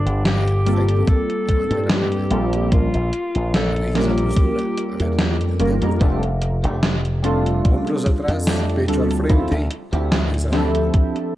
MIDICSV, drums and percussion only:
0, 0, Header, 1, 2, 480
1, 0, Start_track
1, 0, Key_signature, -1, "major"
1, 0, Tempo, 821918
1, 1588, Time_signature, 4, 2, 24, 8
1, 6627, End_track
2, 0, Start_track
2, 0, Title_t, "Drums"
2, 39, Note_on_c, 9, 42, 53
2, 97, Note_off_c, 9, 42, 0
2, 148, Note_on_c, 9, 38, 121
2, 148, Note_on_c, 9, 42, 79
2, 206, Note_off_c, 9, 38, 0
2, 206, Note_off_c, 9, 42, 0
2, 278, Note_on_c, 9, 42, 36
2, 336, Note_off_c, 9, 42, 0
2, 388, Note_on_c, 9, 42, 81
2, 447, Note_off_c, 9, 42, 0
2, 517, Note_on_c, 9, 42, 52
2, 576, Note_off_c, 9, 42, 0
2, 627, Note_on_c, 9, 42, 78
2, 628, Note_on_c, 9, 36, 116
2, 686, Note_off_c, 9, 42, 0
2, 687, Note_off_c, 9, 36, 0
2, 758, Note_on_c, 9, 42, 36
2, 816, Note_off_c, 9, 42, 0
2, 868, Note_on_c, 9, 36, 62
2, 868, Note_on_c, 9, 42, 75
2, 926, Note_off_c, 9, 42, 0
2, 927, Note_off_c, 9, 36, 0
2, 997, Note_on_c, 9, 42, 53
2, 1055, Note_off_c, 9, 42, 0
2, 1107, Note_on_c, 9, 38, 125
2, 1107, Note_on_c, 9, 42, 79
2, 1165, Note_off_c, 9, 38, 0
2, 1165, Note_off_c, 9, 42, 0
2, 1237, Note_on_c, 9, 42, 36
2, 1296, Note_off_c, 9, 42, 0
2, 1347, Note_on_c, 9, 42, 79
2, 1405, Note_off_c, 9, 42, 0
2, 1478, Note_on_c, 9, 42, 54
2, 1536, Note_off_c, 9, 42, 0
2, 1588, Note_on_c, 9, 42, 74
2, 1589, Note_on_c, 9, 36, 119
2, 1646, Note_off_c, 9, 42, 0
2, 1647, Note_off_c, 9, 36, 0
2, 1717, Note_on_c, 9, 42, 36
2, 1775, Note_off_c, 9, 42, 0
2, 1828, Note_on_c, 9, 42, 74
2, 1886, Note_off_c, 9, 42, 0
2, 1956, Note_on_c, 9, 42, 51
2, 2015, Note_off_c, 9, 42, 0
2, 2068, Note_on_c, 9, 38, 118
2, 2068, Note_on_c, 9, 42, 74
2, 2126, Note_off_c, 9, 38, 0
2, 2126, Note_off_c, 9, 42, 0
2, 2198, Note_on_c, 9, 42, 36
2, 2256, Note_off_c, 9, 42, 0
2, 2309, Note_on_c, 9, 38, 62
2, 2309, Note_on_c, 9, 42, 80
2, 2367, Note_off_c, 9, 38, 0
2, 2367, Note_off_c, 9, 42, 0
2, 2439, Note_on_c, 9, 42, 51
2, 2497, Note_off_c, 9, 42, 0
2, 2549, Note_on_c, 9, 36, 118
2, 2549, Note_on_c, 9, 42, 76
2, 2607, Note_off_c, 9, 42, 0
2, 2608, Note_off_c, 9, 36, 0
2, 2678, Note_on_c, 9, 42, 34
2, 2737, Note_off_c, 9, 42, 0
2, 2788, Note_on_c, 9, 42, 73
2, 2847, Note_off_c, 9, 42, 0
2, 2918, Note_on_c, 9, 42, 53
2, 2977, Note_off_c, 9, 42, 0
2, 3028, Note_on_c, 9, 38, 116
2, 3028, Note_on_c, 9, 42, 75
2, 3087, Note_off_c, 9, 38, 0
2, 3087, Note_off_c, 9, 42, 0
2, 3158, Note_on_c, 9, 42, 35
2, 3217, Note_off_c, 9, 42, 0
2, 3268, Note_on_c, 9, 42, 76
2, 3326, Note_off_c, 9, 42, 0
2, 3397, Note_on_c, 9, 42, 51
2, 3456, Note_off_c, 9, 42, 0
2, 3509, Note_on_c, 9, 36, 118
2, 3509, Note_on_c, 9, 42, 71
2, 3567, Note_off_c, 9, 42, 0
2, 3568, Note_off_c, 9, 36, 0
2, 3638, Note_on_c, 9, 42, 36
2, 3696, Note_off_c, 9, 42, 0
2, 3747, Note_on_c, 9, 42, 74
2, 3805, Note_off_c, 9, 42, 0
2, 3877, Note_on_c, 9, 42, 51
2, 3935, Note_off_c, 9, 42, 0
2, 3988, Note_on_c, 9, 38, 117
2, 3988, Note_on_c, 9, 42, 75
2, 4046, Note_off_c, 9, 38, 0
2, 4046, Note_off_c, 9, 42, 0
2, 4117, Note_on_c, 9, 42, 34
2, 4176, Note_off_c, 9, 42, 0
2, 4228, Note_on_c, 9, 42, 75
2, 4286, Note_off_c, 9, 42, 0
2, 4358, Note_on_c, 9, 42, 50
2, 4417, Note_off_c, 9, 42, 0
2, 4467, Note_on_c, 9, 42, 73
2, 4469, Note_on_c, 9, 36, 114
2, 4526, Note_off_c, 9, 42, 0
2, 4527, Note_off_c, 9, 36, 0
2, 4597, Note_on_c, 9, 42, 33
2, 4655, Note_off_c, 9, 42, 0
2, 4708, Note_on_c, 9, 36, 57
2, 4708, Note_on_c, 9, 42, 74
2, 4766, Note_off_c, 9, 42, 0
2, 4767, Note_off_c, 9, 36, 0
2, 4837, Note_on_c, 9, 42, 51
2, 4896, Note_off_c, 9, 42, 0
2, 4947, Note_on_c, 9, 38, 115
2, 4947, Note_on_c, 9, 42, 74
2, 5006, Note_off_c, 9, 38, 0
2, 5006, Note_off_c, 9, 42, 0
2, 5078, Note_on_c, 9, 42, 33
2, 5137, Note_off_c, 9, 42, 0
2, 5188, Note_on_c, 9, 42, 74
2, 5246, Note_off_c, 9, 42, 0
2, 5318, Note_on_c, 9, 42, 50
2, 5377, Note_off_c, 9, 42, 0
2, 5428, Note_on_c, 9, 36, 112
2, 5429, Note_on_c, 9, 42, 72
2, 5487, Note_off_c, 9, 36, 0
2, 5487, Note_off_c, 9, 42, 0
2, 5558, Note_on_c, 9, 42, 35
2, 5617, Note_off_c, 9, 42, 0
2, 5668, Note_on_c, 9, 42, 74
2, 5726, Note_off_c, 9, 42, 0
2, 5797, Note_on_c, 9, 42, 48
2, 5856, Note_off_c, 9, 42, 0
2, 5909, Note_on_c, 9, 38, 113
2, 5909, Note_on_c, 9, 42, 73
2, 5967, Note_off_c, 9, 38, 0
2, 5967, Note_off_c, 9, 42, 0
2, 6038, Note_on_c, 9, 42, 34
2, 6096, Note_off_c, 9, 42, 0
2, 6148, Note_on_c, 9, 38, 61
2, 6148, Note_on_c, 9, 42, 75
2, 6206, Note_off_c, 9, 38, 0
2, 6206, Note_off_c, 9, 42, 0
2, 6276, Note_on_c, 9, 42, 51
2, 6335, Note_off_c, 9, 42, 0
2, 6387, Note_on_c, 9, 42, 73
2, 6388, Note_on_c, 9, 36, 110
2, 6445, Note_off_c, 9, 42, 0
2, 6447, Note_off_c, 9, 36, 0
2, 6516, Note_on_c, 9, 42, 33
2, 6574, Note_off_c, 9, 42, 0
2, 6627, End_track
0, 0, End_of_file